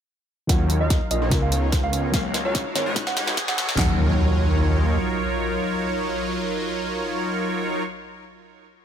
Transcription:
0.47 1.00 D#2 loud
0.47 1.27 D#3 medium
0.47 0.78 F#3 medium
0.47 1.29 F#3 medium
0.47 1.27 C#4 medium
0.47 0.78 D#4 medium
0.47 0.78 F4 medium
0.47 1.28 F4 medium
0.47 0.78 A#4 medium
0.47 0.78 C#5 medium
0.47 0.73 F#5 medium
0.47 kick medium
0.47 snare soft
0.47 closed hi-hat medium
0.47 riser medium
0.70 closed hi-hat medium
0.81 1.19 F#3 medium
0.81 1.19 D#4 medium
0.81 1.19 F4 medium
0.81 1.19 A#4 medium
0.81 1.04 D#5 medium
0.81 1.19 F5 medium
0.90 kick medium
0.90 snare soft
0.90 closed hi-hat medium
1.11 1.30 A#1 loud
1.11 1.34 D#5 medium
1.11 closed hi-hat medium
1.22 1.50 B3 medium
1.22 1.50 D#4 medium
1.22 1.50 F4 medium
1.22 1.50 A#4 medium
1.22 1.50 C#5 loud
1.30 2.13 C#2 medium
1.30 2.09 C#3 medium
1.30 2.09 B3 medium
1.30 2.10 D#4 medium
1.30 2.10 F4 medium
1.30 2.11 A#4 medium
1.30 kick medium
1.30 snare medium
1.30 closed hi-hat medium
1.42 1.73 F5 medium
1.52 1.81 B3 medium
1.52 1.81 D#4 medium
1.52 1.81 F4 medium
1.52 1.81 A#4 medium
1.52 1.81 C#5 loud
1.52 closed hi-hat medium
1.72 kick medium
1.72 snare medium
1.72 closed hi-hat medium
1.83 2.12 B3 medium
1.83 2.12 D#4 medium
1.83 2.12 F4 medium
1.83 2.12 A#4 medium
1.83 2.12 C#5 medium
1.83 2.06 F5 medium
1.93 closed hi-hat medium
2.12 2.64 C#2 loud
2.12 2.91 F#3 medium
2.12 2.43 G#3 medium
2.12 2.92 A#3 medium
2.12 2.43 F4 medium
2.12 2.43 F#4 medium
2.12 2.43 A#4 medium
2.12 2.43 C#5 medium
2.12 2.37 F5 medium
2.12 2.93 F5 medium
2.12 kick loud
2.12 snare medium
2.12 closed hi-hat medium
2.34 snare medium
2.34 closed hi-hat medium
2.45 2.84 G#3 medium
2.45 2.84 F4 medium
2.45 2.84 F#4 medium
2.45 2.84 A#4 medium
2.45 2.68 C#5 medium
2.45 2.84 F5 medium
2.55 kick medium
2.55 snare medium
2.55 closed hi-hat medium
2.75 2.94 G#1 loud
2.75 2.99 C#5 medium
2.75 snare medium
2.75 closed hi-hat medium
2.86 3.14 G#3 loud
2.86 3.14 D#4 medium
2.86 3.14 F#4 medium
2.86 3.14 B4 medium
2.86 3.14 C#5 loud
2.94 3.73 B2 medium
2.94 3.74 G#3 medium
2.94 3.75 C#4 medium
2.94 3.75 D#4 medium
2.94 kick loud
2.94 snare medium
2.94 closed hi-hat medium
3.07 3.37 F#5 medium
3.07 snare medium
3.17 3.45 G#3 medium
3.17 3.45 D#4 medium
3.17 3.45 F#4 medium
3.17 3.45 B4 medium
3.17 3.45 C#5 loud
3.17 snare loud
3.17 closed hi-hat medium
3.27 3.77 B1 medium
3.27 snare medium
3.37 kick loud
3.37 snare loud
3.37 closed hi-hat medium
3.48 3.76 G#3 medium
3.48 3.76 D#4 medium
3.48 3.76 F#4 medium
3.48 3.76 B4 medium
3.48 3.76 C#5 medium
3.48 3.71 F#5 medium
3.48 snare medium
3.58 snare loud
3.58 closed hi-hat medium
3.69 snare medium
3.75 4.98 D#2 loud
3.75 8.12 D#3 medium
3.75 7.83 F#3 medium
3.75 8.14 C#4 medium
3.75 7.83 D#4 medium
3.75 7.83 F4 medium
3.75 7.83 A#4 medium
3.75 7.83 C#5 medium
3.75 8.16 F#5 medium
3.75 kick loud
3.75 snare loud
3.75 clap medium
3.75 impact medium
3.79 8.18 F#3 loud
3.79 8.16 D#4 medium

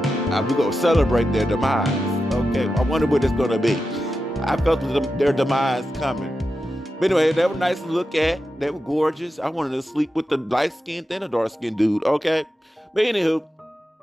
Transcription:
0.00 4.09 A#3 medium
0.00 4.09 F4 medium
0.00 0.91 C5 medium
0.00 4.09 A5 loud
0.00 snare loud
0.00 closed hi-hat soft
0.26 0.42 G2 loud
0.26 0.89 G3 medium
0.26 0.89 A#3 medium
0.26 0.89 C4 medium
0.26 0.89 F4 medium
0.26 0.90 A4 loud
0.26 closed hi-hat soft
0.49 closed hi-hat medium
0.72 closed hi-hat soft
0.93 1.52 G1 medium
0.93 3.16 G3 medium
0.93 3.16 A#3 medium
0.93 3.17 C4 medium
0.93 3.17 F4 medium
0.93 3.17 A4 medium
0.93 11.82 D5 medium
0.93 kick loud
0.93 closed hi-hat soft
1.18 closed hi-hat soft
1.40 closed hi-hat medium
1.63 2.32 G2 loud
1.63 closed hi-hat soft
1.86 snare loud
1.86 closed hi-hat medium
2.09 closed hi-hat soft
2.31 2.47 G1 loud
2.31 closed hi-hat medium
2.54 2.70 G2 loud
2.54 closed hi-hat medium
2.77 kick loud
2.77 snare soft
2.77 closed hi-hat medium
2.99 3.15 E2 loud
2.99 closed hi-hat soft
3.22 3.38 G1 medium
3.22 kick medium
3.22 closed hi-hat medium
3.45 closed hi-hat medium
3.68 snare loud
3.68 closed hi-hat soft
3.90 4.53 G3 medium
3.90 4.53 C4 medium
3.90 4.53 D4 medium
3.90 4.53 E4 medium
3.90 4.53 A#4 loud
3.90 closed hi-hat soft
4.13 11.82 E4 medium
4.13 11.82 A#5 loud
4.13 closed hi-hat medium
4.36 4.52 C2 medium
4.36 closed hi-hat medium
4.57 5.16 C2 loud
4.57 6.79 G3 medium
4.57 6.80 C4 medium
4.57 6.80 D4 medium
4.57 6.80 E4 medium
4.57 6.81 A#4 medium
4.57 kick loud
4.57 closed hi-hat medium
4.81 closed hi-hat soft
5.04 closed hi-hat medium
5.27 5.96 C3 loud
5.27 closed hi-hat medium
5.49 snare loud
5.49 closed hi-hat medium
5.72 closed hi-hat soft
5.95 6.11 C2 loud
5.95 closed hi-hat medium
6.17 6.64 C3 loud
6.17 closed hi-hat medium
6.40 kick loud
6.40 closed hi-hat soft
6.63 6.79 C2 medium
6.63 closed hi-hat soft
6.86 closed hi-hat medium
7.08 7.24 C3 loud
7.08 closed hi-hat medium
7.31 snare loud
7.31 closed hi-hat medium
7.53 7.70 C3 loud
7.53 8.16 G3 medium
7.53 8.16 C4 medium
7.53 8.17 D4 medium
7.53 8.17 E4 medium
7.53 8.17 A#4 loud
7.53 closed hi-hat soft
7.77 closed hi-hat medium
7.99 closed hi-hat medium
8.21 8.80 C2 loud
8.21 10.43 G3 medium
8.21 10.44 C4 medium
8.21 10.44 D4 medium
8.21 10.44 E4 medium
8.21 10.45 A#4 loud
8.21 kick loud
8.21 closed hi-hat medium
8.45 closed hi-hat soft
8.67 closed hi-hat medium
8.90 9.60 C3 loud
8.90 closed hi-hat medium
9.13 snare loud
9.13 closed hi-hat medium
9.36 closed hi-hat soft
9.58 9.74 C2 loud
9.58 closed hi-hat loud
9.81 9.97 C3 loud
9.81 closed hi-hat medium
10.04 kick loud
10.04 snare soft
10.04 closed hi-hat medium
10.27 10.43 A2 loud
10.27 closed hi-hat soft
10.49 10.65 C2 medium
10.49 kick medium
10.49 closed hi-hat medium
10.72 closed hi-hat medium
10.95 snare loud
10.95 closed hi-hat medium
11.17 11.80 G3 medium
11.17 11.80 C4 medium
11.17 11.80 D4 medium
11.17 11.80 E4 medium
11.17 11.81 A#4 loud
11.17 closed hi-hat soft
11.40 11.56 A2 medium
11.40 closed hi-hat loud
11.63 11.79 E2 loud
11.63 closed hi-hat medium

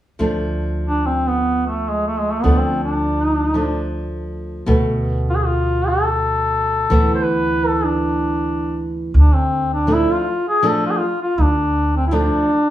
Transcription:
0.19 2.40 D2 medium
0.19 2.40 F3 medium
0.19 2.40 A3 medium
0.19 2.40 D4 medium
0.88 1.08 D4 medium
1.07 1.29 C4 medium
1.27 1.66 B3 medium
1.67 1.91 A3 medium
1.90 2.07 G#3 medium
2.07 2.21 A3 medium
2.20 2.33 G#3 medium
2.31 2.44 A3 medium
2.42 4.64 D2 medium
2.42 3.53 F3 soft
2.42 3.53 A3 soft
2.42 2.59 B3 medium
2.42 3.54 D4 medium
2.58 2.83 C4 medium
2.84 3.98 D4 medium
3.54 4.67 F3 soft
3.54 4.66 A3 soft
3.54 4.67 D4 soft
4.66 6.87 D2 medium
4.66 6.86 B2 medium
4.66 6.87 A3 medium
4.66 6.87 B3 medium
5.30 5.37 F4 medium
5.36 5.47 G#4 medium
5.46 5.90 F4 medium
5.88 7.14 A4 medium
6.90 9.10 D2 medium
6.90 9.10 E3 medium
6.90 9.10 A3 medium
6.90 9.11 B3 medium
7.15 7.24 C5 medium
7.23 7.69 B4 medium
7.67 7.85 A4 medium
7.84 8.88 D4 medium
9.14 10.04 D2 medium
9.14 9.37 D4 medium
9.35 9.71 C4 medium
9.74 9.94 D4 medium
9.87 10.25 F3 soft
9.87 10.26 A3 soft
9.87 10.26 D4 medium
9.93 10.12 E4 medium
10.11 10.47 F4 medium
10.49 10.68 G#4 medium
10.62 11.00 F3 medium
10.62 11.01 A3 soft
10.62 11.01 D4 medium
10.67 10.84 A4 medium
10.86 10.93 F4 medium
10.91 11.00 G#4 medium
10.99 11.21 F4 medium
11.22 11.43 F4 medium
11.38 12.28 D2 medium
11.38 11.96 D4 medium
11.97 12.06 C4 medium
12.07 12.49 F3 medium
12.07 12.16 E4 soft
12.12 12.50 A3 soft
12.12 12.50 D4 medium
12.12 12.71 D4 medium

